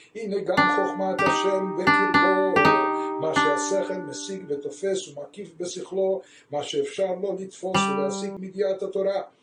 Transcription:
0, 0, Header, 1, 2, 480
1, 0, Start_track
1, 0, Tempo, 500000
1, 8032, End_track
2, 0, Start_track
2, 0, Title_t, "Koto"
2, 0, Program_c, 0, 107
2, 550, Note_on_c, 0, 62, 51
2, 1138, Note_on_c, 0, 67, 41
2, 1211, Note_on_c, 0, 63, 49
2, 1268, Note_off_c, 0, 62, 0
2, 1793, Note_on_c, 0, 62, 55
2, 1851, Note_off_c, 0, 63, 0
2, 2051, Note_off_c, 0, 62, 0
2, 2055, Note_on_c, 0, 62, 51
2, 2454, Note_off_c, 0, 67, 0
2, 2458, Note_on_c, 0, 67, 45
2, 2541, Note_on_c, 0, 63, 61
2, 2599, Note_off_c, 0, 62, 0
2, 3225, Note_on_c, 0, 62, 45
2, 3283, Note_off_c, 0, 63, 0
2, 4416, Note_off_c, 0, 67, 0
2, 6137, Note_off_c, 0, 62, 0
2, 7434, Note_on_c, 0, 55, 51
2, 8032, Note_off_c, 0, 55, 0
2, 8032, End_track
0, 0, End_of_file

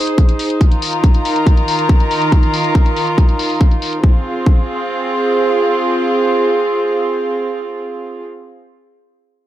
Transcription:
0, 0, Header, 1, 3, 480
1, 0, Start_track
1, 0, Key_signature, -4, "minor"
1, 0, Tempo, 428571
1, 681, Time_signature, 4, 2, 24, 8
1, 10605, End_track
2, 0, Start_track
2, 0, Title_t, "String section"
2, 0, Program_c, 0, 48
2, 0, Note_on_c, 0, 63, 67
2, 0, Note_on_c, 0, 68, 70
2, 0, Note_on_c, 0, 72, 81
2, 643, Note_off_c, 0, 68, 0
2, 643, Note_off_c, 0, 72, 0
2, 681, Note_on_c, 0, 65, 66
2, 681, Note_on_c, 0, 70, 66
2, 681, Note_on_c, 0, 82, 80
2, 682, Note_on_c, 0, 51, 71
2, 4476, Note_off_c, 0, 63, 0
2, 4482, Note_off_c, 0, 65, 0
2, 4482, Note_off_c, 0, 70, 0
2, 4483, Note_off_c, 0, 51, 0
2, 4483, Note_off_c, 0, 82, 0
2, 4519, Note_on_c, 0, 60, 72
2, 4519, Note_on_c, 0, 68, 74
2, 4520, Note_on_c, 0, 65, 63
2, 9211, Note_off_c, 0, 60, 0
2, 9211, Note_off_c, 0, 65, 0
2, 9211, Note_off_c, 0, 68, 0
2, 10605, End_track
3, 0, Start_track
3, 0, Title_t, "Drums"
3, 81, Note_on_c, 9, 42, 36
3, 193, Note_off_c, 9, 42, 0
3, 201, Note_on_c, 9, 36, 104
3, 201, Note_on_c, 9, 42, 58
3, 313, Note_off_c, 9, 36, 0
3, 313, Note_off_c, 9, 42, 0
3, 321, Note_on_c, 9, 42, 35
3, 433, Note_off_c, 9, 42, 0
3, 440, Note_on_c, 9, 46, 91
3, 552, Note_off_c, 9, 46, 0
3, 561, Note_on_c, 9, 42, 36
3, 673, Note_off_c, 9, 42, 0
3, 681, Note_on_c, 9, 36, 108
3, 681, Note_on_c, 9, 42, 60
3, 793, Note_off_c, 9, 36, 0
3, 793, Note_off_c, 9, 42, 0
3, 801, Note_on_c, 9, 42, 37
3, 913, Note_off_c, 9, 42, 0
3, 920, Note_on_c, 9, 46, 89
3, 1032, Note_off_c, 9, 46, 0
3, 1041, Note_on_c, 9, 42, 35
3, 1153, Note_off_c, 9, 42, 0
3, 1161, Note_on_c, 9, 36, 103
3, 1161, Note_on_c, 9, 42, 62
3, 1273, Note_off_c, 9, 36, 0
3, 1273, Note_off_c, 9, 42, 0
3, 1282, Note_on_c, 9, 42, 39
3, 1394, Note_off_c, 9, 42, 0
3, 1402, Note_on_c, 9, 46, 93
3, 1514, Note_off_c, 9, 46, 0
3, 1522, Note_on_c, 9, 42, 37
3, 1634, Note_off_c, 9, 42, 0
3, 1641, Note_on_c, 9, 36, 101
3, 1642, Note_on_c, 9, 42, 62
3, 1753, Note_off_c, 9, 36, 0
3, 1754, Note_off_c, 9, 42, 0
3, 1762, Note_on_c, 9, 42, 37
3, 1874, Note_off_c, 9, 42, 0
3, 1882, Note_on_c, 9, 46, 90
3, 1994, Note_off_c, 9, 46, 0
3, 2002, Note_on_c, 9, 42, 37
3, 2114, Note_off_c, 9, 42, 0
3, 2121, Note_on_c, 9, 36, 104
3, 2122, Note_on_c, 9, 42, 58
3, 2233, Note_off_c, 9, 36, 0
3, 2234, Note_off_c, 9, 42, 0
3, 2242, Note_on_c, 9, 42, 36
3, 2354, Note_off_c, 9, 42, 0
3, 2362, Note_on_c, 9, 46, 91
3, 2474, Note_off_c, 9, 46, 0
3, 2481, Note_on_c, 9, 42, 37
3, 2593, Note_off_c, 9, 42, 0
3, 2601, Note_on_c, 9, 36, 104
3, 2601, Note_on_c, 9, 42, 62
3, 2713, Note_off_c, 9, 36, 0
3, 2713, Note_off_c, 9, 42, 0
3, 2721, Note_on_c, 9, 42, 37
3, 2833, Note_off_c, 9, 42, 0
3, 2841, Note_on_c, 9, 46, 94
3, 2953, Note_off_c, 9, 46, 0
3, 2960, Note_on_c, 9, 42, 36
3, 3072, Note_off_c, 9, 42, 0
3, 3081, Note_on_c, 9, 36, 104
3, 3081, Note_on_c, 9, 42, 61
3, 3193, Note_off_c, 9, 36, 0
3, 3193, Note_off_c, 9, 42, 0
3, 3201, Note_on_c, 9, 42, 37
3, 3313, Note_off_c, 9, 42, 0
3, 3321, Note_on_c, 9, 46, 91
3, 3433, Note_off_c, 9, 46, 0
3, 3441, Note_on_c, 9, 42, 37
3, 3553, Note_off_c, 9, 42, 0
3, 3560, Note_on_c, 9, 42, 62
3, 3561, Note_on_c, 9, 36, 100
3, 3672, Note_off_c, 9, 42, 0
3, 3673, Note_off_c, 9, 36, 0
3, 3681, Note_on_c, 9, 42, 37
3, 3793, Note_off_c, 9, 42, 0
3, 3800, Note_on_c, 9, 46, 91
3, 3912, Note_off_c, 9, 46, 0
3, 3920, Note_on_c, 9, 46, 53
3, 4032, Note_off_c, 9, 46, 0
3, 4040, Note_on_c, 9, 36, 100
3, 4040, Note_on_c, 9, 42, 62
3, 4152, Note_off_c, 9, 36, 0
3, 4152, Note_off_c, 9, 42, 0
3, 4159, Note_on_c, 9, 42, 37
3, 4271, Note_off_c, 9, 42, 0
3, 4279, Note_on_c, 9, 46, 91
3, 4391, Note_off_c, 9, 46, 0
3, 4399, Note_on_c, 9, 42, 37
3, 4511, Note_off_c, 9, 42, 0
3, 4520, Note_on_c, 9, 36, 105
3, 4632, Note_off_c, 9, 36, 0
3, 5000, Note_on_c, 9, 36, 98
3, 5112, Note_off_c, 9, 36, 0
3, 10605, End_track
0, 0, End_of_file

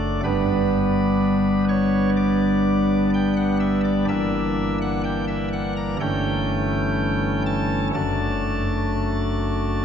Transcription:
0, 0, Header, 1, 2, 480
1, 0, Start_track
1, 0, Tempo, 964630
1, 116, Time_signature, 4, 2, 24, 8
1, 4901, End_track
2, 0, Start_track
2, 0, Title_t, "Pipe organ"
2, 0, Program_c, 0, 19
2, 0, Note_on_c, 0, 30, 75
2, 0, Note_on_c, 0, 42, 76
2, 0, Note_on_c, 0, 57, 64
2, 0, Note_on_c, 0, 62, 69
2, 0, Note_on_c, 0, 74, 119
2, 101, Note_off_c, 0, 30, 0
2, 101, Note_off_c, 0, 42, 0
2, 101, Note_off_c, 0, 57, 0
2, 102, Note_off_c, 0, 62, 0
2, 102, Note_off_c, 0, 74, 0
2, 119, Note_on_c, 0, 43, 78
2, 120, Note_on_c, 0, 71, 124
2, 122, Note_on_c, 0, 31, 81
2, 122, Note_on_c, 0, 55, 75
2, 122, Note_on_c, 0, 59, 65
2, 123, Note_on_c, 0, 62, 72
2, 817, Note_off_c, 0, 71, 0
2, 840, Note_on_c, 0, 73, 120
2, 1041, Note_off_c, 0, 73, 0
2, 1078, Note_on_c, 0, 74, 124
2, 1541, Note_off_c, 0, 74, 0
2, 1561, Note_on_c, 0, 79, 116
2, 1660, Note_off_c, 0, 79, 0
2, 1674, Note_on_c, 0, 78, 103
2, 1775, Note_off_c, 0, 78, 0
2, 1790, Note_on_c, 0, 76, 119
2, 1892, Note_off_c, 0, 76, 0
2, 1913, Note_on_c, 0, 74, 116
2, 2013, Note_off_c, 0, 43, 0
2, 2014, Note_off_c, 0, 31, 0
2, 2014, Note_off_c, 0, 55, 0
2, 2014, Note_off_c, 0, 59, 0
2, 2014, Note_off_c, 0, 74, 0
2, 2015, Note_off_c, 0, 62, 0
2, 2032, Note_on_c, 0, 76, 127
2, 2033, Note_on_c, 0, 31, 89
2, 2035, Note_on_c, 0, 43, 78
2, 2035, Note_on_c, 0, 62, 69
2, 2036, Note_on_c, 0, 52, 75
2, 2037, Note_on_c, 0, 58, 71
2, 2377, Note_off_c, 0, 76, 0
2, 2395, Note_on_c, 0, 78, 118
2, 2493, Note_off_c, 0, 78, 0
2, 2507, Note_on_c, 0, 79, 127
2, 2608, Note_off_c, 0, 79, 0
2, 2625, Note_on_c, 0, 76, 107
2, 2726, Note_off_c, 0, 76, 0
2, 2750, Note_on_c, 0, 78, 119
2, 2849, Note_off_c, 0, 78, 0
2, 2868, Note_on_c, 0, 82, 109
2, 2965, Note_off_c, 0, 31, 0
2, 2966, Note_off_c, 0, 43, 0
2, 2966, Note_off_c, 0, 52, 0
2, 2966, Note_off_c, 0, 62, 0
2, 2967, Note_off_c, 0, 58, 0
2, 2968, Note_off_c, 0, 82, 0
2, 2988, Note_on_c, 0, 57, 66
2, 2988, Note_on_c, 0, 79, 127
2, 2989, Note_on_c, 0, 52, 63
2, 2989, Note_on_c, 0, 61, 71
2, 2990, Note_on_c, 0, 31, 79
2, 2992, Note_on_c, 0, 43, 82
2, 3692, Note_off_c, 0, 79, 0
2, 3711, Note_on_c, 0, 81, 127
2, 3916, Note_off_c, 0, 81, 0
2, 3934, Note_off_c, 0, 52, 0
2, 3934, Note_off_c, 0, 57, 0
2, 3935, Note_off_c, 0, 31, 0
2, 3935, Note_off_c, 0, 61, 0
2, 3936, Note_off_c, 0, 43, 0
2, 3951, Note_on_c, 0, 81, 127
2, 3952, Note_on_c, 0, 54, 69
2, 3952, Note_on_c, 0, 57, 72
2, 3954, Note_on_c, 0, 30, 87
2, 3954, Note_on_c, 0, 42, 82
2, 3955, Note_on_c, 0, 62, 65
2, 4893, Note_off_c, 0, 54, 0
2, 4893, Note_off_c, 0, 81, 0
2, 4894, Note_off_c, 0, 30, 0
2, 4894, Note_off_c, 0, 42, 0
2, 4894, Note_off_c, 0, 57, 0
2, 4895, Note_off_c, 0, 62, 0
2, 4901, End_track
0, 0, End_of_file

